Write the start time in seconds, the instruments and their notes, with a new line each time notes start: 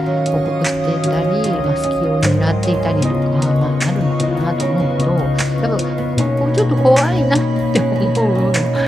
Already playing: synth keys D#3 C#4 F#4 F5, nylon-string guitar D#3 A#3 F4 F#4, ambient pad C#5 D#5 F5 D#6
0.06 nylon-string guitar F#3
0.26 nylon-string guitar C#4, closed hi-hat
0.46 nylon-string guitar F4
0.65 nylon-string guitar C#4, clap, closed hi-hat
0.85 nylon-string guitar F4
1.03 synth keys D#3 C#4 F#4, nylon-string guitar F#3, closed hi-hat
1.08 synth keys F5
1.24 nylon-string guitar C#4
1.44 nylon-string guitar D#3 F4, closed hi-hat
1.64 nylon-string guitar F#3
1.84 nylon-string guitar C#4, closed hi-hat
2.03 nylon-string guitar F4
2.22 synth keys G#2 F#3 A#4, nylon-string guitar G#2, clap, closed hi-hat
2.26 synth keys C5
2.43 nylon-string guitar C4
2.63 nylon-string guitar F#3, closed hi-hat
2.83 nylon-string guitar A#3
3.01 synth keys C#3 B3 E4, nylon-string guitar C#3 D#4, ambient pad B4 D#5 F5 C#6, closed hi-hat
3.05 synth keys D#5
3.10 synth keys F4
3.22 nylon-string guitar F3
3.41 nylon-string guitar B3, closed hi-hat
3.61 nylon-string guitar D#4
3.81 nylon-string guitar B3, clap, closed hi-hat
4.01 nylon-string guitar D#4
4.19 synth keys C#3 B3 E4 D#5, nylon-string guitar F3, closed hi-hat
4.28 synth keys F4
4.40 nylon-string guitar B3
4.60 nylon-string guitar C#3 D#4, closed hi-hat
4.80 nylon-string guitar F3
4.98 synth keys C#3 B3 F4, nylon-string guitar B3, closed hi-hat
5.02 synth keys D#5
5.19 nylon-string guitar D#4
5.39 nylon-string guitar B3, clap, closed hi-hat
5.59 nylon-string guitar D#4
5.79 nylon-string guitar F3, closed hi-hat
5.98 nylon-string guitar B3
6.16 synth keys B2 A#3 D#4, nylon-string guitar B2 C#4, ambient pad A#3 C#5 D#5 B5, closed hi-hat
6.20 synth keys C#5
6.38 nylon-string guitar D#3
6.57 nylon-string guitar A#3, closed hi-hat
6.77 nylon-string guitar C#4
6.97 nylon-string guitar A#3, clap, closed hi-hat
7.17 nylon-string guitar C#4
7.35 synth keys B2 A#3 D#4 C#5, nylon-string guitar D#3, closed hi-hat
7.56 nylon-string guitar A#3
7.75 nylon-string guitar B2 C#4, closed hi-hat
7.96 nylon-string guitar D#3
8.15 nylon-string guitar A#3, closed hi-hat
8.35 nylon-string guitar C#4
8.54 nylon-string guitar A#3, clap, closed hi-hat
8.75 nylon-string guitar C#4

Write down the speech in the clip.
報告してたり、まあ、隙を狙っていたりとか、まあ、あるのかなと思うとやっぱこうちょっと怖いなって思